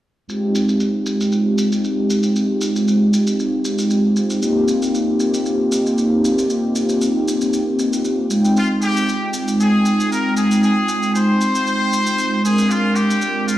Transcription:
0.28 G#3 C4 D#4 F4 G4, shaker
0.55 shaker
0.69 shaker
0.80 shaker
1.06 shaker
1.21 shaker
1.32 shaker
1.58 shaker
1.72 shaker
1.84 shaker
2.10 shaker
2.23 shaker
2.36 shaker
2.61 shaker
2.76 shaker
2.88 shaker
3.13 shaker
3.27 shaker
3.40 shaker
3.65 shaker
3.78 shaker
3.90 shaker
4.16 shaker
4.30 shaker
4.41 A#3 C4 D#4 F4 G4, shaker
4.68 shaker
4.82 shaker
4.94 shaker
5.20 shaker
5.34 shaker
5.46 shaker
5.72 shaker
5.86 shaker
5.98 shaker
6.25 shaker
6.38 shaker
6.50 shaker
6.76 shaker
6.89 shaker
7.01 shaker
7.28 shaker
7.41 shaker
7.53 shaker
7.79 shaker
7.93 shaker
8.05 shaker
8.29 G#3 C4 D#4 F4 G5, shaker
8.45 shaker
8.56 F4, shaker
8.82 G4, shaker
8.97 shaker
9.09 shaker
9.34 shaker
9.48 shaker
9.60 G#4, shaker
9.85 shaker
10.00 shaker
10.12 A#4, shaker
10.37 G#4, shaker
10.51 shaker
10.63 G#4, shaker
10.89 shaker
11.03 shaker
11.15 C5, shaker
11.41 shaker
11.55 shaker
11.67 shaker
11.93 shaker
12.07 shaker
12.18 shaker
12.43 G#3 C4 D4 F4 G#4 A#4, shaker
12.58 shaker
12.70 F4, shaker
12.96 G4, shaker
13.11 shaker
13.22 shaker
13.48 F4, shaker

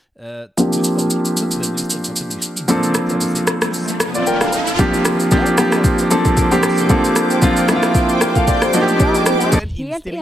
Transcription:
0.57 F3 A#3 C4 D4 G4, shaker
0.73 shaker
0.84 shaker
0.99 shaker
1.10 shaker
1.25 shaker
1.37 shaker
1.51 shaker
1.63 shaker
1.78 shaker
1.90 shaker
2.04 shaker
2.16 shaker
2.31 shaker
2.42 shaker
2.57 shaker
2.68 F3 A#3 C4 D4 A4, riser, shaker
2.83 shaker
2.95 cross-stick, shaker
3.09 shaker
3.21 shaker
3.35 shaker
3.47 cross-stick, shaker
3.62 cross-stick, shaker
3.74 shaker
3.88 shaker
4.00 cross-stick, shaker
4.15 F4 D5, shaker
4.27 A#4 G5, shaker
4.41 A4 F5, cross-stick, shaker
4.53 shaker
4.67 shaker
4.79 F3 A#3 C4 D4 G4 C5 G5 D6, kick, shaker
4.94 shaker
5.05 cross-stick, shaker
5.20 shaker
5.31 F3 A#3 C4 D4 G4, kick, shaker
5.46 shaker
5.58 F3 A#3 C4 D4 G4, cross-stick, shaker
5.72 cross-stick, shaker
5.84 kick, shaker
5.98 shaker
6.10 F3 A#3 C4 D4 A4, shaker
6.25 kick, shaker
6.37 kick, shaker
6.51 F3 A#3 C4 D4 G4, shaker
6.63 cross-stick, shaker
6.78 shaker
6.89 F3 A#3 C4 D4 A4, kick, shaker
7.04 shaker
7.16 cross-stick, shaker
7.30 shaker
7.42 F3 A#3 C4 D4 F4, kick, shaker
7.57 shaker
7.68 F3 A#3 C4 D4 E4, cross-stick, shaker
7.76 F4
7.83 cross-stick, shaker
7.95 kick, shaker
8.09 shaker
8.21 A#4 G5, cross-stick, shaker
8.35 A4 F5, kick, shaker
8.47 F4 D5, kick, shaker
8.62 C5, cross-stick, shaker
8.73 F3 A#3 D4 D#4 F#4 A#4, shaker
8.81 G4
8.88 shaker
9.00 kick, shaker
9.15 shaker
9.26 cross-stick, shaker
9.41 shaker
9.52 F3 A#3 D4 D#4 A4, kick, shaker

